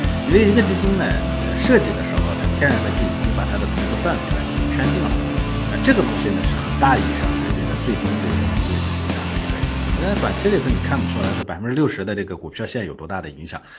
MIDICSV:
0, 0, Header, 1, 5, 480
1, 0, Start_track
1, 0, Tempo, 532860
1, 35, Time_signature, 4, 2, 24, 8
1, 10295, End_track
2, 0, Start_track
2, 0, Title_t, "Clean electric guitar"
2, 0, Program_c, 0, 27
2, 23, Note_on_c, 0, 53, 98
2, 29, Note_on_c, 0, 57, 94
2, 36, Note_on_c, 0, 60, 112
2, 46, Note_on_c, 0, 64, 103
2, 261, Note_off_c, 0, 64, 0
2, 264, Note_on_c, 0, 64, 72
2, 269, Note_off_c, 0, 60, 0
2, 272, Note_on_c, 0, 60, 66
2, 284, Note_off_c, 0, 57, 0
2, 288, Note_on_c, 0, 57, 55
2, 486, Note_off_c, 0, 53, 0
2, 490, Note_on_c, 0, 53, 75
2, 499, Note_off_c, 0, 57, 0
2, 503, Note_on_c, 0, 57, 79
2, 504, Note_off_c, 0, 60, 0
2, 508, Note_on_c, 0, 60, 79
2, 517, Note_off_c, 0, 64, 0
2, 521, Note_on_c, 0, 64, 80
2, 731, Note_off_c, 0, 64, 0
2, 735, Note_on_c, 0, 64, 75
2, 745, Note_off_c, 0, 60, 0
2, 749, Note_on_c, 0, 60, 66
2, 755, Note_off_c, 0, 57, 0
2, 759, Note_on_c, 0, 57, 70
2, 1457, Note_off_c, 0, 53, 0
2, 1460, Note_on_c, 0, 53, 87
2, 1464, Note_off_c, 0, 57, 0
2, 1468, Note_on_c, 0, 57, 90
2, 1473, Note_off_c, 0, 64, 0
2, 1476, Note_off_c, 0, 60, 0
2, 1480, Note_on_c, 0, 60, 95
2, 1484, Note_on_c, 0, 64, 96
2, 1679, Note_off_c, 0, 64, 0
2, 1690, Note_on_c, 0, 64, 69
2, 1706, Note_off_c, 0, 60, 0
2, 1710, Note_on_c, 0, 60, 58
2, 1717, Note_off_c, 0, 57, 0
2, 1720, Note_on_c, 0, 57, 53
2, 1936, Note_off_c, 0, 53, 0
2, 1939, Note_on_c, 0, 53, 100
2, 1945, Note_off_c, 0, 57, 0
2, 1949, Note_on_c, 0, 57, 92
2, 1955, Note_off_c, 0, 64, 0
2, 1957, Note_off_c, 0, 60, 0
2, 1960, Note_on_c, 0, 60, 100
2, 1966, Note_on_c, 0, 64, 100
2, 2172, Note_off_c, 0, 64, 0
2, 2183, Note_on_c, 0, 64, 72
2, 2197, Note_off_c, 0, 60, 0
2, 2201, Note_on_c, 0, 60, 67
2, 2208, Note_off_c, 0, 57, 0
2, 2212, Note_on_c, 0, 57, 58
2, 2420, Note_off_c, 0, 53, 0
2, 2424, Note_on_c, 0, 53, 77
2, 2435, Note_off_c, 0, 57, 0
2, 2439, Note_on_c, 0, 57, 74
2, 2440, Note_off_c, 0, 60, 0
2, 2440, Note_off_c, 0, 64, 0
2, 2443, Note_on_c, 0, 60, 85
2, 2451, Note_on_c, 0, 64, 95
2, 2651, Note_off_c, 0, 64, 0
2, 2662, Note_on_c, 0, 64, 79
2, 2674, Note_off_c, 0, 60, 0
2, 2677, Note_on_c, 0, 60, 71
2, 2689, Note_off_c, 0, 57, 0
2, 2693, Note_on_c, 0, 57, 66
2, 3376, Note_off_c, 0, 53, 0
2, 3380, Note_on_c, 0, 53, 90
2, 3389, Note_off_c, 0, 57, 0
2, 3392, Note_on_c, 0, 57, 90
2, 3394, Note_off_c, 0, 60, 0
2, 3398, Note_on_c, 0, 60, 94
2, 3401, Note_off_c, 0, 64, 0
2, 3412, Note_on_c, 0, 64, 91
2, 3614, Note_off_c, 0, 64, 0
2, 3625, Note_on_c, 0, 64, 75
2, 3638, Note_off_c, 0, 60, 0
2, 3641, Note_on_c, 0, 60, 60
2, 3650, Note_off_c, 0, 57, 0
2, 3653, Note_on_c, 0, 57, 61
2, 3856, Note_off_c, 0, 64, 0
2, 3863, Note_off_c, 0, 53, 0
2, 3867, Note_on_c, 0, 50, 99
2, 3872, Note_off_c, 0, 57, 0
2, 3876, Note_on_c, 0, 57, 97
2, 3882, Note_off_c, 0, 60, 0
2, 3886, Note_on_c, 0, 60, 108
2, 3896, Note_on_c, 0, 65, 114
2, 4111, Note_off_c, 0, 65, 0
2, 4114, Note_on_c, 0, 65, 70
2, 4128, Note_off_c, 0, 60, 0
2, 4132, Note_on_c, 0, 60, 60
2, 4137, Note_off_c, 0, 57, 0
2, 4141, Note_on_c, 0, 57, 60
2, 4346, Note_off_c, 0, 50, 0
2, 4350, Note_on_c, 0, 50, 69
2, 4359, Note_off_c, 0, 57, 0
2, 4363, Note_on_c, 0, 57, 77
2, 4370, Note_off_c, 0, 60, 0
2, 4373, Note_on_c, 0, 60, 88
2, 4375, Note_off_c, 0, 65, 0
2, 4379, Note_on_c, 0, 65, 90
2, 4596, Note_off_c, 0, 65, 0
2, 4599, Note_on_c, 0, 65, 82
2, 4611, Note_off_c, 0, 60, 0
2, 4614, Note_on_c, 0, 60, 70
2, 4620, Note_off_c, 0, 57, 0
2, 4623, Note_on_c, 0, 57, 71
2, 5310, Note_off_c, 0, 50, 0
2, 5314, Note_on_c, 0, 50, 97
2, 5317, Note_off_c, 0, 57, 0
2, 5321, Note_on_c, 0, 57, 94
2, 5327, Note_off_c, 0, 60, 0
2, 5330, Note_on_c, 0, 60, 87
2, 5334, Note_off_c, 0, 65, 0
2, 5338, Note_on_c, 0, 65, 105
2, 5545, Note_off_c, 0, 65, 0
2, 5549, Note_on_c, 0, 65, 75
2, 5558, Note_off_c, 0, 60, 0
2, 5562, Note_on_c, 0, 60, 67
2, 5572, Note_off_c, 0, 57, 0
2, 5576, Note_on_c, 0, 57, 58
2, 5779, Note_off_c, 0, 50, 0
2, 5788, Note_off_c, 0, 57, 0
2, 5789, Note_on_c, 0, 50, 101
2, 5796, Note_off_c, 0, 60, 0
2, 5799, Note_on_c, 0, 57, 104
2, 5806, Note_off_c, 0, 65, 0
2, 5807, Note_on_c, 0, 60, 107
2, 5817, Note_on_c, 0, 65, 106
2, 6019, Note_off_c, 0, 65, 0
2, 6030, Note_on_c, 0, 65, 70
2, 6032, Note_off_c, 0, 60, 0
2, 6042, Note_on_c, 0, 60, 74
2, 6045, Note_off_c, 0, 57, 0
2, 6056, Note_on_c, 0, 57, 62
2, 6264, Note_off_c, 0, 50, 0
2, 6272, Note_off_c, 0, 57, 0
2, 6275, Note_off_c, 0, 60, 0
2, 6275, Note_on_c, 0, 50, 74
2, 6282, Note_on_c, 0, 57, 74
2, 6286, Note_on_c, 0, 60, 75
2, 6289, Note_off_c, 0, 65, 0
2, 6299, Note_on_c, 0, 65, 85
2, 6494, Note_off_c, 0, 65, 0
2, 6505, Note_on_c, 0, 65, 81
2, 6506, Note_off_c, 0, 60, 0
2, 6517, Note_on_c, 0, 60, 69
2, 6520, Note_off_c, 0, 57, 0
2, 6531, Note_on_c, 0, 57, 63
2, 6754, Note_off_c, 0, 50, 0
2, 7221, Note_off_c, 0, 57, 0
2, 7223, Note_on_c, 0, 50, 81
2, 7232, Note_off_c, 0, 60, 0
2, 7232, Note_on_c, 0, 57, 98
2, 7241, Note_off_c, 0, 65, 0
2, 7242, Note_on_c, 0, 60, 92
2, 7251, Note_on_c, 0, 65, 94
2, 7448, Note_off_c, 0, 65, 0
2, 7459, Note_on_c, 0, 65, 71
2, 7465, Note_off_c, 0, 60, 0
2, 7472, Note_off_c, 0, 57, 0
2, 7476, Note_on_c, 0, 60, 67
2, 7482, Note_on_c, 0, 57, 59
2, 7692, Note_off_c, 0, 65, 0
2, 7694, Note_off_c, 0, 50, 0
2, 7701, Note_off_c, 0, 60, 0
2, 7704, Note_off_c, 0, 57, 0
2, 10295, End_track
3, 0, Start_track
3, 0, Title_t, "Distorted electric guitar"
3, 0, Program_c, 1, 30
3, 29, Note_on_c, 1, 41, 89
3, 47, Note_on_c, 1, 48, 85
3, 58, Note_on_c, 1, 53, 104
3, 274, Note_off_c, 1, 53, 0
3, 278, Note_on_c, 1, 53, 79
3, 300, Note_off_c, 1, 48, 0
3, 311, Note_on_c, 1, 48, 55
3, 505, Note_off_c, 1, 41, 0
3, 509, Note_on_c, 1, 41, 106
3, 518, Note_off_c, 1, 48, 0
3, 529, Note_on_c, 1, 48, 109
3, 542, Note_off_c, 1, 53, 0
3, 546, Note_on_c, 1, 53, 110
3, 748, Note_off_c, 1, 53, 0
3, 752, Note_on_c, 1, 53, 67
3, 770, Note_off_c, 1, 48, 0
3, 781, Note_on_c, 1, 48, 62
3, 973, Note_off_c, 1, 41, 0
3, 976, Note_on_c, 1, 41, 79
3, 982, Note_off_c, 1, 48, 0
3, 993, Note_on_c, 1, 48, 89
3, 1003, Note_off_c, 1, 53, 0
3, 1006, Note_on_c, 1, 53, 93
3, 1220, Note_off_c, 1, 53, 0
3, 1223, Note_on_c, 1, 53, 87
3, 1227, Note_off_c, 1, 48, 0
3, 1238, Note_on_c, 1, 48, 83
3, 1246, Note_off_c, 1, 41, 0
3, 1257, Note_on_c, 1, 41, 79
3, 1459, Note_off_c, 1, 41, 0
3, 1469, Note_on_c, 1, 41, 92
3, 1476, Note_off_c, 1, 48, 0
3, 1487, Note_on_c, 1, 48, 98
3, 1491, Note_off_c, 1, 53, 0
3, 1494, Note_on_c, 1, 53, 102
3, 1706, Note_off_c, 1, 53, 0
3, 1709, Note_on_c, 1, 53, 76
3, 1727, Note_off_c, 1, 48, 0
3, 1737, Note_on_c, 1, 48, 60
3, 1924, Note_off_c, 1, 41, 0
3, 1935, Note_on_c, 1, 41, 91
3, 1940, Note_off_c, 1, 48, 0
3, 1951, Note_on_c, 1, 48, 86
3, 1959, Note_off_c, 1, 53, 0
3, 1963, Note_on_c, 1, 53, 100
3, 2177, Note_off_c, 1, 53, 0
3, 2180, Note_on_c, 1, 53, 69
3, 2198, Note_off_c, 1, 48, 0
3, 2209, Note_on_c, 1, 48, 67
3, 2414, Note_off_c, 1, 41, 0
3, 2425, Note_on_c, 1, 41, 97
3, 2426, Note_off_c, 1, 48, 0
3, 2437, Note_on_c, 1, 48, 95
3, 2445, Note_off_c, 1, 53, 0
3, 2448, Note_on_c, 1, 53, 108
3, 2660, Note_off_c, 1, 53, 0
3, 2663, Note_on_c, 1, 53, 84
3, 2685, Note_off_c, 1, 48, 0
3, 2696, Note_on_c, 1, 48, 59
3, 2891, Note_off_c, 1, 41, 0
3, 2902, Note_on_c, 1, 41, 74
3, 2907, Note_off_c, 1, 48, 0
3, 2918, Note_on_c, 1, 48, 85
3, 2928, Note_off_c, 1, 53, 0
3, 2931, Note_on_c, 1, 53, 92
3, 3131, Note_off_c, 1, 53, 0
3, 3135, Note_on_c, 1, 53, 89
3, 3143, Note_off_c, 1, 48, 0
3, 3154, Note_on_c, 1, 48, 86
3, 3157, Note_off_c, 1, 41, 0
3, 3167, Note_on_c, 1, 41, 78
3, 3366, Note_off_c, 1, 41, 0
3, 3377, Note_on_c, 1, 41, 89
3, 3384, Note_off_c, 1, 48, 0
3, 3395, Note_on_c, 1, 48, 91
3, 3401, Note_off_c, 1, 53, 0
3, 3405, Note_on_c, 1, 53, 97
3, 3626, Note_off_c, 1, 53, 0
3, 3630, Note_on_c, 1, 53, 74
3, 3646, Note_off_c, 1, 48, 0
3, 3657, Note_on_c, 1, 48, 62
3, 3852, Note_off_c, 1, 41, 0
3, 3854, Note_off_c, 1, 48, 0
3, 3857, Note_on_c, 1, 50, 89
3, 3871, Note_off_c, 1, 53, 0
3, 3875, Note_on_c, 1, 57, 104
3, 3889, Note_on_c, 1, 62, 101
3, 4100, Note_off_c, 1, 62, 0
3, 4104, Note_on_c, 1, 62, 73
3, 4128, Note_off_c, 1, 57, 0
3, 4132, Note_on_c, 1, 57, 56
3, 4339, Note_off_c, 1, 50, 0
3, 4343, Note_on_c, 1, 50, 97
3, 4357, Note_off_c, 1, 57, 0
3, 4361, Note_on_c, 1, 57, 111
3, 4368, Note_off_c, 1, 62, 0
3, 4372, Note_on_c, 1, 62, 114
3, 4575, Note_off_c, 1, 62, 0
3, 4578, Note_on_c, 1, 62, 75
3, 4609, Note_off_c, 1, 57, 0
3, 4613, Note_on_c, 1, 57, 63
3, 4828, Note_off_c, 1, 50, 0
3, 4832, Note_on_c, 1, 50, 72
3, 4849, Note_off_c, 1, 57, 0
3, 4852, Note_on_c, 1, 57, 87
3, 4854, Note_off_c, 1, 62, 0
3, 4865, Note_on_c, 1, 62, 86
3, 5057, Note_off_c, 1, 62, 0
3, 5068, Note_on_c, 1, 62, 94
3, 5082, Note_off_c, 1, 57, 0
3, 5086, Note_on_c, 1, 57, 83
3, 5089, Note_off_c, 1, 50, 0
3, 5100, Note_on_c, 1, 50, 68
3, 5300, Note_off_c, 1, 50, 0
3, 5311, Note_on_c, 1, 50, 91
3, 5324, Note_off_c, 1, 57, 0
3, 5328, Note_on_c, 1, 57, 96
3, 5331, Note_off_c, 1, 62, 0
3, 5341, Note_on_c, 1, 62, 92
3, 5532, Note_off_c, 1, 62, 0
3, 5542, Note_on_c, 1, 62, 75
3, 5574, Note_off_c, 1, 57, 0
3, 5577, Note_on_c, 1, 57, 64
3, 5761, Note_off_c, 1, 50, 0
3, 5772, Note_on_c, 1, 50, 95
3, 5780, Note_off_c, 1, 57, 0
3, 5791, Note_on_c, 1, 57, 98
3, 5796, Note_off_c, 1, 62, 0
3, 5806, Note_on_c, 1, 62, 106
3, 6008, Note_off_c, 1, 62, 0
3, 6019, Note_on_c, 1, 62, 77
3, 6036, Note_off_c, 1, 57, 0
3, 6047, Note_on_c, 1, 57, 58
3, 6243, Note_off_c, 1, 50, 0
3, 6253, Note_on_c, 1, 50, 95
3, 6262, Note_off_c, 1, 57, 0
3, 6272, Note_on_c, 1, 57, 107
3, 6277, Note_off_c, 1, 62, 0
3, 6288, Note_on_c, 1, 62, 122
3, 6491, Note_off_c, 1, 62, 0
3, 6502, Note_on_c, 1, 62, 74
3, 6525, Note_off_c, 1, 57, 0
3, 6536, Note_on_c, 1, 57, 62
3, 6728, Note_off_c, 1, 50, 0
3, 6739, Note_on_c, 1, 50, 70
3, 6751, Note_off_c, 1, 57, 0
3, 6761, Note_off_c, 1, 62, 0
3, 6762, Note_on_c, 1, 57, 91
3, 6771, Note_on_c, 1, 62, 92
3, 6975, Note_off_c, 1, 62, 0
3, 6986, Note_on_c, 1, 62, 93
3, 6991, Note_off_c, 1, 57, 0
3, 7001, Note_off_c, 1, 50, 0
3, 7002, Note_on_c, 1, 57, 85
3, 7012, Note_on_c, 1, 50, 73
3, 7218, Note_off_c, 1, 50, 0
3, 7229, Note_on_c, 1, 50, 80
3, 7231, Note_off_c, 1, 57, 0
3, 7242, Note_on_c, 1, 57, 87
3, 7248, Note_off_c, 1, 62, 0
3, 7259, Note_on_c, 1, 62, 87
3, 7453, Note_off_c, 1, 62, 0
3, 7464, Note_on_c, 1, 62, 73
3, 7485, Note_off_c, 1, 57, 0
3, 7496, Note_on_c, 1, 57, 60
3, 7695, Note_off_c, 1, 62, 0
3, 7697, Note_off_c, 1, 50, 0
3, 7708, Note_on_c, 1, 41, 83
3, 7711, Note_off_c, 1, 57, 0
3, 7730, Note_on_c, 1, 48, 100
3, 7735, Note_on_c, 1, 53, 93
3, 8181, Note_off_c, 1, 41, 0
3, 8185, Note_on_c, 1, 41, 75
3, 8193, Note_off_c, 1, 48, 0
3, 8204, Note_on_c, 1, 48, 77
3, 8213, Note_off_c, 1, 53, 0
3, 8216, Note_on_c, 1, 53, 79
3, 8648, Note_off_c, 1, 41, 0
3, 8659, Note_on_c, 1, 41, 95
3, 8668, Note_off_c, 1, 48, 0
3, 8679, Note_on_c, 1, 48, 98
3, 8685, Note_off_c, 1, 53, 0
3, 8688, Note_on_c, 1, 53, 101
3, 8899, Note_off_c, 1, 53, 0
3, 8903, Note_on_c, 1, 53, 68
3, 8925, Note_off_c, 1, 48, 0
3, 8936, Note_on_c, 1, 48, 56
3, 9147, Note_off_c, 1, 41, 0
3, 9378, Note_off_c, 1, 53, 0
3, 9382, Note_on_c, 1, 53, 72
3, 9402, Note_off_c, 1, 48, 0
3, 9413, Note_on_c, 1, 48, 64
3, 9625, Note_on_c, 1, 41, 83
3, 9634, Note_off_c, 1, 48, 0
3, 9644, Note_on_c, 1, 48, 102
3, 9651, Note_off_c, 1, 53, 0
3, 9654, Note_on_c, 1, 53, 103
3, 10090, Note_off_c, 1, 41, 0
3, 10100, Note_on_c, 1, 41, 79
3, 10110, Note_off_c, 1, 48, 0
3, 10120, Note_on_c, 1, 48, 80
3, 10129, Note_off_c, 1, 53, 0
3, 10133, Note_on_c, 1, 53, 79
3, 10295, Note_off_c, 1, 41, 0
3, 10295, Note_off_c, 1, 48, 0
3, 10295, Note_off_c, 1, 53, 0
3, 10295, End_track
4, 0, Start_track
4, 0, Title_t, "Fingered electric bass"
4, 0, Program_c, 2, 33
4, 39, Note_on_c, 2, 41, 96
4, 141, Note_off_c, 2, 41, 0
4, 277, Note_on_c, 2, 41, 96
4, 899, Note_off_c, 2, 41, 0
4, 999, Note_on_c, 2, 36, 95
4, 1827, Note_off_c, 2, 36, 0
4, 1963, Note_on_c, 2, 41, 97
4, 2064, Note_off_c, 2, 41, 0
4, 2197, Note_on_c, 2, 41, 106
4, 2819, Note_off_c, 2, 41, 0
4, 2922, Note_on_c, 2, 36, 100
4, 3748, Note_off_c, 2, 36, 0
4, 3882, Note_on_c, 2, 38, 101
4, 3983, Note_off_c, 2, 38, 0
4, 4123, Note_on_c, 2, 38, 110
4, 4742, Note_off_c, 2, 38, 0
4, 4844, Note_on_c, 2, 33, 90
4, 5670, Note_off_c, 2, 33, 0
4, 5798, Note_on_c, 2, 38, 101
4, 5900, Note_off_c, 2, 38, 0
4, 6044, Note_on_c, 2, 38, 104
4, 6662, Note_off_c, 2, 38, 0
4, 6759, Note_on_c, 2, 33, 93
4, 7172, Note_off_c, 2, 33, 0
4, 7248, Note_on_c, 2, 43, 76
4, 7458, Note_off_c, 2, 43, 0
4, 7491, Note_on_c, 2, 41, 83
4, 7700, Note_off_c, 2, 41, 0
4, 7718, Note_on_c, 2, 41, 95
4, 8546, Note_off_c, 2, 41, 0
4, 8675, Note_on_c, 2, 36, 86
4, 9505, Note_off_c, 2, 36, 0
4, 9640, Note_on_c, 2, 41, 84
4, 10295, Note_off_c, 2, 41, 0
4, 10295, End_track
5, 0, Start_track
5, 0, Title_t, "Drums"
5, 38, Note_on_c, 9, 36, 115
5, 38, Note_on_c, 9, 49, 69
5, 128, Note_off_c, 9, 36, 0
5, 128, Note_off_c, 9, 49, 0
5, 278, Note_on_c, 9, 36, 78
5, 368, Note_off_c, 9, 36, 0
5, 515, Note_on_c, 9, 49, 67
5, 518, Note_on_c, 9, 38, 117
5, 605, Note_off_c, 9, 49, 0
5, 608, Note_off_c, 9, 38, 0
5, 758, Note_on_c, 9, 36, 82
5, 848, Note_off_c, 9, 36, 0
5, 999, Note_on_c, 9, 36, 122
5, 1001, Note_on_c, 9, 49, 66
5, 1089, Note_off_c, 9, 36, 0
5, 1091, Note_off_c, 9, 49, 0
5, 1478, Note_on_c, 9, 49, 67
5, 1482, Note_on_c, 9, 38, 127
5, 1568, Note_off_c, 9, 49, 0
5, 1572, Note_off_c, 9, 38, 0
5, 1960, Note_on_c, 9, 36, 126
5, 1961, Note_on_c, 9, 49, 65
5, 2050, Note_off_c, 9, 36, 0
5, 2051, Note_off_c, 9, 49, 0
5, 2198, Note_on_c, 9, 36, 80
5, 2288, Note_off_c, 9, 36, 0
5, 2433, Note_on_c, 9, 49, 59
5, 2437, Note_on_c, 9, 38, 120
5, 2523, Note_off_c, 9, 49, 0
5, 2527, Note_off_c, 9, 38, 0
5, 2678, Note_on_c, 9, 36, 89
5, 2769, Note_off_c, 9, 36, 0
5, 2917, Note_on_c, 9, 49, 62
5, 2920, Note_on_c, 9, 36, 114
5, 3007, Note_off_c, 9, 49, 0
5, 3010, Note_off_c, 9, 36, 0
5, 3399, Note_on_c, 9, 49, 70
5, 3403, Note_on_c, 9, 38, 120
5, 3489, Note_off_c, 9, 49, 0
5, 3493, Note_off_c, 9, 38, 0
5, 3880, Note_on_c, 9, 49, 69
5, 3882, Note_on_c, 9, 36, 122
5, 3970, Note_off_c, 9, 49, 0
5, 3972, Note_off_c, 9, 36, 0
5, 4122, Note_on_c, 9, 36, 83
5, 4212, Note_off_c, 9, 36, 0
5, 4362, Note_on_c, 9, 49, 64
5, 4365, Note_on_c, 9, 38, 110
5, 4452, Note_off_c, 9, 49, 0
5, 4456, Note_off_c, 9, 38, 0
5, 4605, Note_on_c, 9, 36, 91
5, 4695, Note_off_c, 9, 36, 0
5, 4846, Note_on_c, 9, 36, 123
5, 4849, Note_on_c, 9, 49, 71
5, 4936, Note_off_c, 9, 36, 0
5, 4939, Note_off_c, 9, 49, 0
5, 5320, Note_on_c, 9, 49, 69
5, 5324, Note_on_c, 9, 38, 122
5, 5410, Note_off_c, 9, 49, 0
5, 5414, Note_off_c, 9, 38, 0
5, 5799, Note_on_c, 9, 49, 62
5, 5801, Note_on_c, 9, 36, 116
5, 5889, Note_off_c, 9, 49, 0
5, 5891, Note_off_c, 9, 36, 0
5, 6272, Note_on_c, 9, 49, 56
5, 6276, Note_on_c, 9, 38, 111
5, 6363, Note_off_c, 9, 49, 0
5, 6366, Note_off_c, 9, 38, 0
5, 6519, Note_on_c, 9, 36, 80
5, 6609, Note_off_c, 9, 36, 0
5, 6759, Note_on_c, 9, 36, 126
5, 6759, Note_on_c, 9, 49, 63
5, 6849, Note_off_c, 9, 36, 0
5, 6849, Note_off_c, 9, 49, 0
5, 6886, Note_on_c, 9, 38, 32
5, 6976, Note_off_c, 9, 38, 0
5, 7247, Note_on_c, 9, 38, 72
5, 7337, Note_off_c, 9, 38, 0
5, 7358, Note_on_c, 9, 48, 66
5, 7448, Note_off_c, 9, 48, 0
5, 7476, Note_on_c, 9, 45, 95
5, 7566, Note_off_c, 9, 45, 0
5, 7600, Note_on_c, 9, 43, 93
5, 7690, Note_off_c, 9, 43, 0
5, 7718, Note_on_c, 9, 36, 120
5, 7718, Note_on_c, 9, 57, 109
5, 7808, Note_off_c, 9, 36, 0
5, 7808, Note_off_c, 9, 57, 0
5, 7956, Note_on_c, 9, 51, 79
5, 8046, Note_off_c, 9, 51, 0
5, 8191, Note_on_c, 9, 51, 99
5, 8195, Note_on_c, 9, 38, 117
5, 8281, Note_off_c, 9, 51, 0
5, 8285, Note_off_c, 9, 38, 0
5, 8434, Note_on_c, 9, 36, 78
5, 8434, Note_on_c, 9, 51, 75
5, 8524, Note_off_c, 9, 36, 0
5, 8524, Note_off_c, 9, 51, 0
5, 8555, Note_on_c, 9, 36, 80
5, 8645, Note_off_c, 9, 36, 0
5, 8674, Note_on_c, 9, 36, 94
5, 8674, Note_on_c, 9, 51, 99
5, 8764, Note_off_c, 9, 36, 0
5, 8765, Note_off_c, 9, 51, 0
5, 8914, Note_on_c, 9, 36, 81
5, 8918, Note_on_c, 9, 51, 67
5, 9004, Note_off_c, 9, 36, 0
5, 9008, Note_off_c, 9, 51, 0
5, 9154, Note_on_c, 9, 51, 100
5, 9158, Note_on_c, 9, 38, 118
5, 9244, Note_off_c, 9, 51, 0
5, 9248, Note_off_c, 9, 38, 0
5, 9400, Note_on_c, 9, 51, 67
5, 9490, Note_off_c, 9, 51, 0
5, 9635, Note_on_c, 9, 36, 120
5, 9636, Note_on_c, 9, 51, 99
5, 9725, Note_off_c, 9, 36, 0
5, 9726, Note_off_c, 9, 51, 0
5, 9879, Note_on_c, 9, 51, 62
5, 9970, Note_off_c, 9, 51, 0
5, 10117, Note_on_c, 9, 51, 88
5, 10121, Note_on_c, 9, 38, 119
5, 10207, Note_off_c, 9, 51, 0
5, 10211, Note_off_c, 9, 38, 0
5, 10295, End_track
0, 0, End_of_file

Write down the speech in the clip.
因为一个基金呢，呃，设计的时候，它天然的就已经把它的投资范围呢圈定了。呃，这个东西呢是很大意义上决定着最终这个基金业绩走向的一个因素。你看短期里头你看不出来说百分之六十的这个股票线有多大的影响，